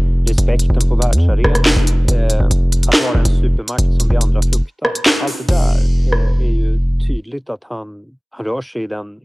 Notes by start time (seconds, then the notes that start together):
Already playing: F1
0.27 closed hi-hat
0.38 F1, closed hi-hat
0.59 closed hi-hat
0.70 F1
0.81 closed hi-hat
1.02 closed hi-hat
1.13 F2, closed hi-hat
1.28 F1
1.44 F1, cross-stick
1.55 cross-stick, closed hi-hat
1.66 snare, clap
1.76 F1
1.87 closed hi-hat
2.08 F1, closed hi-hat
2.29 D#1, closed hi-hat
2.40 F1
2.51 F1, closed hi-hat
2.72 closed hi-hat
2.83 closed hi-hat
2.93 snare, clap
3.15 F1
3.25 F1, closed hi-hat
3.68 closed hi-hat
3.78 F1, closed hi-hat
4.00 D#1, closed hi-hat
4.10 F1
4.21 closed hi-hat
4.42 closed hi-hat
4.53 closed hi-hat
4.85 cross-stick
4.95 closed hi-hat
5.06 snare, clap
5.28 open hi-hat
5.49 F1, crash
6.12 cross-stick